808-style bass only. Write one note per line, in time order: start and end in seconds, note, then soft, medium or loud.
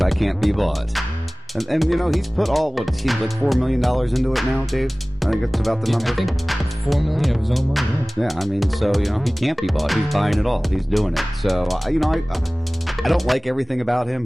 0.01 0.11 D1 loud
0.11 0.34 A1 loud
0.33 0.43 A2 loud
0.43 0.53 A1 loud
0.54 1.09 A1 loud
1.07 1.27 E2 loud
1.81 2.04 A1 loud
2.03 2.13 E2 loud
2.13 2.36 A1 loud
2.35 2.47 A2 loud
2.45 2.55 A1 medium
2.88 3.08 A1 loud
3.09 3.50 A2 loud
3.52 3.82 A1 loud
3.84 3.94 A1 loud
3.94 5.18 G1 loud
5.22 5.53 A1 loud
5.54 6.09 A2 loud
6.07 6.19 G1 loud
6.18 6.28 A2 loud
6.28 6.49 E2 loud
6.50 6.60 A1 loud
6.60 6.91 A1 loud
6.92 7.15 D2 loud
7.13 7.24 D3 loud
7.24 7.34 D2 loud
7.35 7.89 D2 loud
7.88 8.08 A2 medium
8.62 8.85 D2 loud
8.84 8.94 A2 loud
8.94 9.17 D2 loud
9.16 9.28 D3 loud
9.26 9.36 D2 loud
9.69 9.89 D2 loud
9.90 10.31 D3 loud
10.33 10.63 E1 loud
10.64 10.75 E1 loud
10.75 11.99 D1 loud
12.03 12.33 E1 loud
12.35 12.89 E2 loud
12.88 13.00 D1 loud
12.99 13.09 E2 loud
13.09 13.30 B1 loud